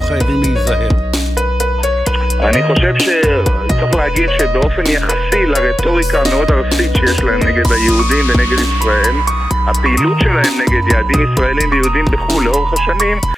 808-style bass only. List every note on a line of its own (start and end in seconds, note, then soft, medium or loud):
0.00 0.20 E2 loud
0.21 0.43 B1 loud
0.44 0.88 A#1 loud
0.90 2.03 B1 loud
2.07 2.55 B1 loud
2.53 2.75 D#3 loud
2.76 2.99 B2 loud
3.23 3.45 F#2 loud
3.46 3.69 B1 loud
3.69 3.92 B2 loud
3.93 4.15 E1 loud
4.16 4.61 E1 loud
4.62 5.75 E1 loud
5.79 6.46 E1 loud
6.48 6.93 B1 loud
6.95 7.17 E2 loud
7.18 7.41 E1 loud
7.41 7.64 E2 loud
7.65 7.87 B1 loud
7.88 8.33 A#1 loud
8.35 9.47 B1 loud
9.51 9.99 B1 loud
9.97 10.19 D#3 loud
10.21 10.43 B2 loud
10.67 10.89 F#2 loud
10.90 11.13 B1 loud
11.14 11.36 B2 loud
11.37 11.59 E1 loud
11.60 12.05 E1 loud
12.07 13.19 E1 loud
13.23 13.34 E1 loud